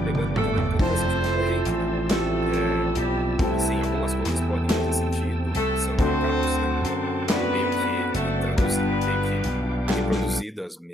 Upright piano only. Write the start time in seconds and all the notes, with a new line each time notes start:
Already playing: G2 G3 B3 D4 F4 G4
0.78 F3 A3 C4 E4 A4
2.09 F3 A3 C4 E4 G4
3.39 C3 A3 C4 E4 G4 A4
4.68 A3 C4 E4 G4 A4
5.98 D3 A3 C4 D4 F#4 A4
7.28 A3 C4 D4 E4 D5
7.36 F#4
8.58 G2 G3 A#3 D4 F4 G4
8.64 B3
9.87 G3 B3 D4 F4 A4